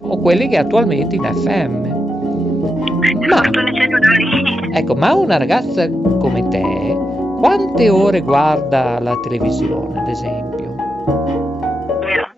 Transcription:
0.00 0.73 F3 soft
0.00 0.05 G#3 soft
0.00 0.05 C#4 soft
0.00 0.82 G#4 soft
0.00 0.27 F5 soft
0.00 1.02 C#6 soft
0.05 0.16 G#3 soft
0.05 0.16 C#4 soft
0.09 0.26 D#5 soft
0.18 0.39 F2 soft
0.27 0.56 F5 soft
0.32 0.56 G#3 soft
0.32 0.56 C#4 soft
0.45 0.63 F#5 soft
0.58 0.71 G#3 soft
0.58 0.71 C#4 soft
0.64 0.93 F5 soft
0.73 0.95 F3 soft
0.82 0.98 G#3 soft
0.82 1.11 G#4 soft
0.86 0.99 C#4 soft
0.99 1.12 A#1 soft
0.99 1.29 F5 soft
1.12 1.25 G#3 soft
1.12 1.25 C#4 soft
1.19 1.48 C#6 soft
1.27 1.49 F2 soft
1.36 1.65 G#4 soft
1.42 1.66 G#3 soft
1.42 1.66 C#4 soft
1.54 1.83 F5 soft
1.68 1.80 G#3 soft
1.68 1.80 C#4 soft
1.73 1.91 D#5 soft
1.82 2.03 F3 soft
1.90 2.20 F5 soft
1.95 2.20 G#3 soft
1.95 2.20 C#4 soft
2.09 2.27 F#5 soft
2.22 2.34 G#3 soft
2.22 2.34 C#4 soft
2.22 2.55 F5 soft
2.35 2.57 F2 soft
2.45 2.61 G#3 soft
2.45 2.62 C#4 soft
2.45 2.63 G#4 soft
2.63 2.76 A1 medium
2.63 2.92 D#5 soft
2.76 2.89 C4 soft
2.76 2.89 D#4 soft
2.82 3.11 C6 soft
2.90 3.12 F3 soft
2.98 3.28 F4 soft
3.03 3.28 C4 soft
3.03 3.28 D#4 soft
3.16 3.46 D#5 soft
3.31 3.44 C4 soft
3.31 3.44 D#4 soft
3.36 3.54 C#5 soft
3.45 3.68 A2 soft
3.55 3.85 C4 soft
3.55 3.84 D#4 soft
3.55 3.85 D#5 soft
3.74 3.93 F5 soft
3.87 4.01 C4 soft
3.87 4.00 D#4 soft
3.92 4.23 D#5 soft
4.01 4.25 F3 soft
4.11 4.31 F4 soft
4.17 4.30 C4 soft
4.17 4.30 D#4 soft
4.33 4.46 F#2 medium
4.33 4.63 C#5 soft
4.46 4.60 A#3 soft
4.46 4.59 C#4 soft
4.52 4.83 A#5 soft
4.62 4.85 E3 soft
4.72 5.02 E4 soft
4.78 5.03 A#3 soft
4.78 5.03 C#4 soft
4.91 5.22 C#5 soft
5.07 5.19 A#3 soft
5.07 5.19 C#4 soft
5.13 5.31 C5 soft
5.22 5.43 C#3 soft
5.31 5.60 C#5 soft
5.36 5.61 A#3 soft
5.36 5.61 C#4 soft
5.50 5.68 D#5 soft
5.63 5.76 A#3 soft
5.63 5.76 C#4 soft
5.69 5.99 C#5 soft
5.78 6.00 E3 soft
5.88 6.06 E4 soft
5.93 6.05 A#3 soft
5.93 6.05 C#4 soft
6.05 7.69 B1 medium
6.05 6.50 C#5 medium
6.25 6.55 B3 medium
6.34 6.79 F#4 medium
6.45 6.74 C#4 medium
6.64 6.81 D#4 soft
6.64 7.07 B5 medium
6.81 7.10 C#4 medium
6.90 7.34 C#5 medium
7.00 7.18 B3 soft
7.18 7.47 C#4 medium
7.18 7.62 F#4 medium
7.38 7.55 B3 soft
7.46 7.73 B5 medium
7.57 7.74 C#4 medium
7.75 9.37 A#1 medium
7.75 8.18 C#5 medium
7.93 8.22 C#4 medium
8.02 8.46 A#4 medium
8.28 8.73 C#6 medium
8.55 9.00 C#5 medium
8.84 9.29 A#4 medium
9.10 9.39 C#6 medium
9.40 11.01 C2 medium
9.40 9.85 D#5 medium
9.59 9.88 D#4 medium
9.70 10.14 A#4 medium
9.97 10.40 G#5 medium
10.26 10.68 D#5 medium
10.52 10.95 A#4 medium
10.79 11.05 G#5 medium
11.07 12.24 D#2 medium
11.07 11.50 C#5 medium
11.26 11.54 C#4 medium
11.34 11.77 A#4 medium
11.63 12.05 F#5 medium
11.89 12.24 C#5 medium
12.15 12.24 A#4 medium

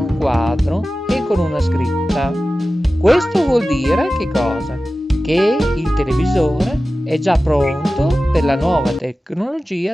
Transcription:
0.00 0.56 D#4 medium
0.00 0.57 G4 medium
0.00 0.58 A#4 medium
0.09 0.32 C2 medium
0.09 0.26 D#4 medium
0.09 mid tom medium
0.22 floor tom medium
0.33 0.51 D#4 medium
0.33 floor tom medium
0.47 floor tom medium
0.59 0.82 F2 medium
0.59 0.93 D#4 medium
0.59 kick medium
0.59 closed hi-hat medium
0.83 1.37 G#4 medium
0.83 closed hi-hat medium
1.09 1.21 D#2 medium
1.09 1.26 F4 medium
1.09 snare loud
1.09 closed hi-hat medium
1.34 1.46 F2 medium
1.34 1.51 D#4 medium
1.34 1.61 C5 medium
1.34 closed hi-hat medium
1.59 2.06 F2 medium
1.59 1.76 C4 medium
1.59 2.13 A#4 loud
1.59 closed hi-hat medium
1.84 2.01 D#4 medium
1.84 closed hi-hat medium
2.09 2.21 F3 medium
2.09 2.26 C4 medium
2.09 2.67 G#4 medium
2.09 snare medium
2.09 closed hi-hat medium
2.23 2.81 F3 medium
2.34 2.52 D#4 medium
2.34 closed hi-hat soft
2.59 2.76 D#4 medium
2.59 snare soft
2.59 closed hi-hat soft
2.84 3.08 D#2 medium
2.84 3.18 D#4 medium
2.84 kick medium
2.84 closed hi-hat medium
3.09 3.44 G2 medium
3.09 3.58 A#4 medium
3.09 closed hi-hat medium
3.35 3.52 F4 medium
3.35 snare medium
3.35 closed hi-hat medium
3.47 3.70 D#3 medium
3.60 3.77 D#4 medium
3.60 3.72 C#5 medium
3.60 closed hi-hat soft
3.73 3.84 D#3 medium
3.84 3.97 D#2 medium
3.84 4.02 C#4 medium
3.84 4.31 C5 loud
3.84 closed hi-hat medium
4.10 4.22 D#2 medium
4.10 closed hi-hat soft
4.24 4.46 C2 medium
4.34 4.52 C#4 medium
4.34 4.87 A#4 medium
4.34 snare medium
4.34 closed hi-hat medium
4.60 4.83 C2 medium
4.60 4.77 D#4 medium
4.60 closed hi-hat soft
4.85 5.03 D#4 medium
4.85 closed hi-hat soft
5.10 5.33 G#1 medium
5.10 5.44 D#4 medium
5.10 kick medium
5.10 closed hi-hat medium
5.35 5.60 G#4 medium
5.35 closed hi-hat medium
5.60 5.72 F1 medium
5.60 5.78 F4 medium
5.60 5.73 A#4 loud
5.60 snare medium
5.60 closed hi-hat medium
5.85 5.97 G#1 medium
5.85 6.03 D#4 medium
5.85 6.08 G#4 medium
5.85 closed hi-hat medium
6.09 6.57 B1 medium
6.09 6.28 C#4 medium
6.09 6.62 F#4 medium
6.09 snare soft
6.09 closed hi-hat medium
6.35 6.53 D#4 medium
6.35 closed hi-hat medium
6.60 6.72 B2 medium
6.60 6.78 C#4 medium
6.60 snare medium
6.60 closed hi-hat medium
6.73 7.32 B2 medium
6.85 7.03 D#4 medium
6.85 closed hi-hat soft
7.10 7.28 D#4 medium
7.10 closed hi-hat soft
7.35 7.58 C#2 medium
7.35 7.69 F4 medium
7.35 kick medium
7.35 closed hi-hat medium
7.60 7.95 F2 medium
7.60 8.13 G#4 medium
7.60 closed hi-hat soft
7.85 8.03 G4 medium
7.85 snare loud
7.85 closed hi-hat medium
7.99 8.21 C#3 medium
8.10 8.28 F4 medium
8.10 8.38 C5 medium
8.10 kick medium
8.10 closed hi-hat medium
8.24 8.35 C#2 medium
8.35 8.47 D#2 medium
8.35 8.53 C#4 medium
8.35 8.99 A#4 medium
8.35 closed hi-hat medium
8.61 8.72 D#2 medium
8.61 8.78 D#4 medium
8.61 snare soft
8.61 closed hi-hat medium
8.73 8.96 C2 medium
8.85 8.99 C#4 medium
8.85 snare medium
8.85 closed hi-hat medium

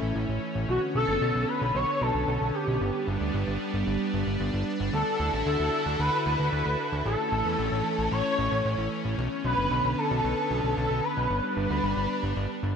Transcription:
0.00 0.13 A1 medium
0.00 0.67 E3 medium
0.00 0.66 A3 medium
0.00 2.77 C#4 medium
0.00 0.42 E4 medium
0.16 0.26 A1 loud
0.29 0.39 A1 medium
0.55 0.66 A1 medium
0.68 0.79 B1 loud
0.68 2.79 D3 medium
0.68 4.89 B3 medium
0.68 0.81 F#4 loud
0.95 1.05 B1 medium
0.95 1.50 A4 loud
1.08 1.19 F#1 medium
1.22 1.32 B1 loud
1.35 1.45 B1 medium
1.49 1.77 B4 loud
1.61 1.72 B1 medium
1.75 1.85 B1 loud
1.75 2.03 C#5 loud
2.01 2.12 B1 loud
2.01 2.56 A4 loud
2.15 2.25 B1 medium
2.28 2.38 B1 loud
2.41 2.52 B1 medium
2.55 3.08 G4 medium
2.68 2.78 B1 medium
2.81 2.91 G1 loud
2.81 4.91 G3 medium
2.81 7.02 D4 loud
3.07 3.18 G1 loud
3.21 3.31 D2 medium
3.34 3.44 G1 loud
3.47 3.58 G1 medium
3.74 3.84 G1 medium
3.87 3.97 G1 loud
4.14 4.24 G1 medium
4.27 4.37 G1 medium
4.40 4.51 G1 loud
4.53 4.64 G1 medium
4.80 4.90 G1 medium
4.93 5.04 D2 loud
4.93 7.04 D3 medium
4.93 7.04 E4 medium
4.93 7.04 F#4 medium
4.93 5.43 A4 loud
4.93 7.04 A4 loud
5.20 5.30 D2 medium
5.33 5.43 A1 medium
5.46 5.57 D2 loud
5.46 5.96 A4 medium
5.60 5.70 D2 medium
5.86 5.97 D2 medium
5.99 6.10 D2 loud
5.99 6.24 B4 loud
6.26 6.36 D2 loud
6.26 7.01 B4 loud
6.39 6.50 D2 medium
6.53 6.63 D2 loud
6.66 6.76 D2 medium
6.92 7.03 D2 medium
7.05 7.16 A1 loud
7.05 9.16 E3 medium
7.05 9.16 A3 medium
7.05 11.26 C#4 loud
7.05 8.08 A4 loud
7.32 7.43 A1 medium
7.45 7.56 E2 medium
7.59 7.69 A1 loud
7.72 7.82 A1 medium
7.99 8.09 A1 medium
8.12 8.22 A1 loud
8.12 8.88 C#5 loud
8.38 8.49 A1 medium
8.52 8.62 A1 medium
8.65 8.75 A1 loud
8.78 8.89 A1 medium
9.05 9.15 A1 medium
9.18 9.28 B1 loud
9.18 11.28 D3 medium
9.18 12.76 B3 medium
9.44 9.55 B1 medium
9.44 9.99 B4 loud
9.58 9.68 F#1 medium
9.71 9.82 B1 loud
9.84 9.95 B1 medium
9.98 10.77 A4 loud
10.11 10.21 B1 medium
10.24 10.35 B1 loud
10.51 10.61 B1 loud
10.64 10.74 B1 medium
10.77 10.88 B1 loud
10.77 11.05 A4 loud
10.90 11.01 B1 medium
11.04 12.76 B4 loud
11.17 11.27 B1 medium
11.30 11.41 G1 loud
11.30 12.76 G3 medium
11.30 12.76 D4 medium
11.57 11.67 G1 medium
11.70 11.81 D2 medium
11.84 11.94 G1 loud
11.97 12.07 G1 medium
12.23 12.34 G1 medium
12.37 12.47 G1 loud
12.63 12.73 G1 loud

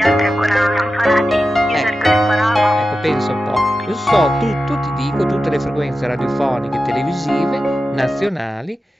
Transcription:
0.05 2.01 G#2 medium
0.05 2.01 G#4 medium
0.05 1.04 C#5 medium
0.05 0.56 F5 medium
0.55 1.01 C5 medium
1.05 2.03 G#3 soft
1.05 2.03 C#4 soft
1.05 2.03 F4 medium
1.05 1.31 C#5 medium
1.31 1.56 D#5 medium
1.55 2.07 F5 medium
2.05 4.06 G#2 medium
2.05 2.56 C5 medium
2.05 2.55 D#5 medium
2.05 2.58 F#5 medium
2.56 4.06 C5 medium
2.56 4.06 D#5 medium
2.56 3.61 G#5 medium
3.08 4.07 G#3 soft
3.08 4.07 C4 soft
3.08 4.07 F#4 soft
3.56 4.10 C6 medium
4.07 6.90 F5 medium
4.07 6.71 G#5 medium
4.07 7.21 C#6 medium
4.11 8.28 C#2 medium
5.13 6.14 G#3 soft
5.13 6.15 C#4 soft
5.13 6.15 F4 soft
6.19 7.24 G#3 soft
6.19 7.24 C#4 soft
6.19 7.24 F4 soft
6.73 6.89 G#5 medium
6.91 7.25 F5 medium
7.28 8.28 G#3 soft
7.28 8.28 C#4 soft
7.28 8.28 F4 soft
7.28 7.62 F5 medium
7.65 7.97 C#5 medium
8.00 8.28 D#5 medium

